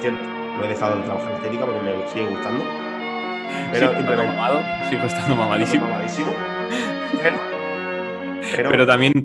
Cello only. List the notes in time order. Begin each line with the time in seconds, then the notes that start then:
Already playing: A#2
0.77 A#2
2.12 D#2
3.46 F2
4.79 F2
6.15 F#2
7.53 F#2
8.92 F#2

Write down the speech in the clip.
cierto, no he dejado de trabajar la estética porque me sigue gustando. Pero mamado, sigo estando mamadísimo. mamadísimo pero, pero, también